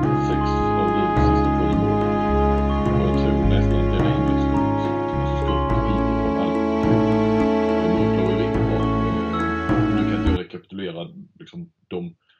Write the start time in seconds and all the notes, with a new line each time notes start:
0.02 C#2 C#3 G#3 F4 G#4, frame drum
0.32 C#4
0.41 C6
0.59 G#1
0.88 F4, frame drum
1.16 C#2 D#4, frame drum
1.45 C#4
1.72 G#1 C#4 G#4
2.01 F4, frame drum
2.29 C#2
2.58 G#4
2.70 C#6
2.85 C#2 C#4 F4, frame drum
3.14 C#4
3.42 G#1
3.71 F4
3.99 C#2 D#4, frame drum
4.28 C#4
4.54 G#1 C#4 A#5
4.85 F4, frame drum
5.13 C#2, frame drum
5.42 G#4
5.48 C6
5.68 A1 A3 C#4 E4, frame drum
5.98 C#4
6.27 E2
6.55 E4, frame drum
6.83 A1 D#4, frame drum
7.12 C#4
7.40 E2 C#4
7.68 E4, frame drum
7.98 A1, frame drum
8.26 G#4
8.54 A1 E4 F#4, frame drum
8.80 C#4 C#6
9.12 E2
9.33 E6
9.39 E4 G#6
9.69 A1 D#4, frame drum
9.98 C#4, frame drum
10.26 E2 C#4 A4, frame drum